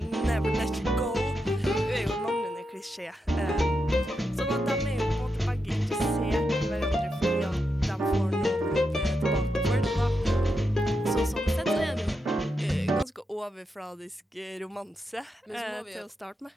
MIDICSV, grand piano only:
0, 0, Header, 1, 2, 480
1, 0, Start_track
1, 0, Tempo, 303797
1, 1332, Time_signature, 4, 2, 24, 8
1, 20580, End_track
2, 0, Start_track
2, 0, Title_t, "Grand piano"
2, 0, Program_c, 0, 0
2, 188, Note_on_c, 0, 57, 61
2, 203, Note_on_c, 0, 60, 55
2, 208, Note_on_c, 0, 63, 58
2, 213, Note_on_c, 0, 67, 67
2, 816, Note_off_c, 0, 57, 0
2, 823, Note_off_c, 0, 60, 0
2, 826, Note_off_c, 0, 63, 0
2, 828, Note_off_c, 0, 67, 0
2, 845, Note_on_c, 0, 57, 51
2, 858, Note_on_c, 0, 60, 42
2, 873, Note_on_c, 0, 63, 47
2, 877, Note_on_c, 0, 67, 52
2, 1114, Note_off_c, 0, 57, 0
2, 1121, Note_off_c, 0, 60, 0
2, 1128, Note_off_c, 0, 63, 0
2, 1130, Note_off_c, 0, 67, 0
2, 1340, Note_on_c, 0, 57, 62
2, 1348, Note_on_c, 0, 59, 52
2, 1361, Note_on_c, 0, 62, 56
2, 1364, Note_on_c, 0, 66, 68
2, 1602, Note_off_c, 0, 57, 0
2, 1606, Note_off_c, 0, 59, 0
2, 1613, Note_off_c, 0, 62, 0
2, 1614, Note_off_c, 0, 66, 0
2, 2585, Note_on_c, 0, 57, 54
2, 2592, Note_on_c, 0, 59, 51
2, 2601, Note_on_c, 0, 62, 54
2, 2619, Note_on_c, 0, 69, 61
2, 2753, Note_off_c, 0, 57, 0
2, 2756, Note_off_c, 0, 59, 0
2, 2761, Note_off_c, 0, 62, 0
2, 2770, Note_off_c, 0, 69, 0
2, 5184, Note_on_c, 0, 58, 52
2, 5190, Note_on_c, 0, 62, 52
2, 5201, Note_on_c, 0, 63, 47
2, 5201, Note_on_c, 0, 65, 48
2, 5210, Note_on_c, 0, 67, 57
2, 6505, Note_off_c, 0, 58, 0
2, 6508, Note_off_c, 0, 62, 0
2, 6513, Note_off_c, 0, 65, 0
2, 6514, Note_off_c, 0, 63, 0
2, 6518, Note_off_c, 0, 67, 0
2, 7092, Note_on_c, 0, 58, 65
2, 7106, Note_on_c, 0, 61, 64
2, 7107, Note_on_c, 0, 60, 63
2, 7112, Note_on_c, 0, 65, 62
2, 7123, Note_on_c, 0, 68, 77
2, 7356, Note_off_c, 0, 58, 0
2, 7362, Note_off_c, 0, 61, 0
2, 7363, Note_off_c, 0, 60, 0
2, 7365, Note_off_c, 0, 65, 0
2, 7371, Note_off_c, 0, 68, 0
2, 9477, Note_on_c, 0, 60, 62
2, 9479, Note_on_c, 0, 58, 67
2, 9495, Note_on_c, 0, 62, 59
2, 9499, Note_on_c, 0, 79, 82
2, 9502, Note_on_c, 0, 63, 64
2, 10196, Note_off_c, 0, 60, 0
2, 10197, Note_off_c, 0, 58, 0
2, 10206, Note_off_c, 0, 62, 0
2, 10207, Note_off_c, 0, 79, 0
2, 10209, Note_off_c, 0, 63, 0
2, 11405, Note_on_c, 0, 56, 60
2, 11414, Note_on_c, 0, 62, 55
2, 11421, Note_on_c, 0, 60, 55
2, 11433, Note_on_c, 0, 68, 61
2, 11434, Note_on_c, 0, 65, 59
2, 11670, Note_off_c, 0, 56, 0
2, 11674, Note_off_c, 0, 62, 0
2, 11678, Note_off_c, 0, 60, 0
2, 11683, Note_off_c, 0, 68, 0
2, 11684, Note_off_c, 0, 65, 0
2, 12630, Note_on_c, 0, 55, 71
2, 12633, Note_on_c, 0, 62, 70
2, 12639, Note_on_c, 0, 63, 69
2, 12643, Note_on_c, 0, 65, 71
2, 12649, Note_on_c, 0, 67, 89
2, 12810, Note_off_c, 0, 55, 0
2, 12812, Note_off_c, 0, 62, 0
2, 12815, Note_off_c, 0, 63, 0
2, 12817, Note_off_c, 0, 65, 0
2, 12820, Note_off_c, 0, 67, 0
2, 13587, Note_on_c, 0, 55, 67
2, 13599, Note_on_c, 0, 62, 55
2, 13599, Note_on_c, 0, 65, 63
2, 13602, Note_on_c, 0, 63, 59
2, 13610, Note_on_c, 0, 70, 81
2, 13769, Note_off_c, 0, 55, 0
2, 13775, Note_off_c, 0, 62, 0
2, 13775, Note_off_c, 0, 65, 0
2, 13777, Note_off_c, 0, 63, 0
2, 13781, Note_off_c, 0, 70, 0
2, 14572, Note_on_c, 0, 56, 75
2, 14575, Note_on_c, 0, 60, 71
2, 14587, Note_on_c, 0, 61, 68
2, 14592, Note_on_c, 0, 65, 61
2, 14599, Note_on_c, 0, 70, 83
2, 14742, Note_off_c, 0, 56, 0
2, 14743, Note_off_c, 0, 60, 0
2, 14749, Note_off_c, 0, 61, 0
2, 14752, Note_off_c, 0, 65, 0
2, 14755, Note_off_c, 0, 70, 0
2, 15244, Note_on_c, 0, 56, 58
2, 15254, Note_on_c, 0, 60, 56
2, 15265, Note_on_c, 0, 61, 55
2, 15265, Note_on_c, 0, 65, 59
2, 15268, Note_on_c, 0, 70, 74
2, 15510, Note_off_c, 0, 56, 0
2, 15515, Note_off_c, 0, 60, 0
2, 15520, Note_off_c, 0, 65, 0
2, 15521, Note_off_c, 0, 61, 0
2, 15522, Note_off_c, 0, 70, 0
2, 16210, Note_on_c, 0, 55, 64
2, 16215, Note_on_c, 0, 61, 59
2, 16220, Note_on_c, 0, 60, 63
2, 16224, Note_on_c, 0, 65, 61
2, 16235, Note_on_c, 0, 72, 70
2, 16688, Note_off_c, 0, 55, 0
2, 16691, Note_off_c, 0, 61, 0
2, 16693, Note_off_c, 0, 60, 0
2, 16695, Note_off_c, 0, 65, 0
2, 16700, Note_off_c, 0, 72, 0
2, 17461, Note_on_c, 0, 56, 67
2, 17467, Note_on_c, 0, 60, 64
2, 17479, Note_on_c, 0, 63, 60
2, 17480, Note_on_c, 0, 67, 68
2, 17490, Note_on_c, 0, 70, 83
2, 17628, Note_off_c, 0, 56, 0
2, 17631, Note_off_c, 0, 60, 0
2, 17637, Note_off_c, 0, 63, 0
2, 17637, Note_off_c, 0, 67, 0
2, 17642, Note_off_c, 0, 70, 0
2, 18421, Note_on_c, 0, 63, 63
2, 18423, Note_on_c, 0, 56, 79
2, 18431, Note_on_c, 0, 65, 72
2, 18435, Note_on_c, 0, 67, 73
2, 18444, Note_on_c, 0, 74, 80
2, 18589, Note_off_c, 0, 63, 0
2, 18590, Note_off_c, 0, 56, 0
2, 18594, Note_off_c, 0, 65, 0
2, 18596, Note_off_c, 0, 67, 0
2, 18600, Note_off_c, 0, 74, 0
2, 19362, Note_on_c, 0, 57, 74
2, 19366, Note_on_c, 0, 62, 66
2, 19383, Note_on_c, 0, 64, 65
2, 19390, Note_on_c, 0, 72, 77
2, 19392, Note_on_c, 0, 66, 66
2, 19540, Note_off_c, 0, 57, 0
2, 19542, Note_off_c, 0, 62, 0
2, 19550, Note_off_c, 0, 64, 0
2, 19554, Note_off_c, 0, 72, 0
2, 19555, Note_off_c, 0, 66, 0
2, 20352, Note_on_c, 0, 62, 79
2, 20354, Note_on_c, 0, 57, 85
2, 20363, Note_on_c, 0, 66, 82
2, 20378, Note_on_c, 0, 67, 76
2, 20378, Note_on_c, 0, 74, 84
2, 20516, Note_off_c, 0, 62, 0
2, 20517, Note_off_c, 0, 57, 0
2, 20521, Note_off_c, 0, 66, 0
2, 20529, Note_off_c, 0, 67, 0
2, 20529, Note_off_c, 0, 74, 0
2, 20580, End_track
0, 0, End_of_file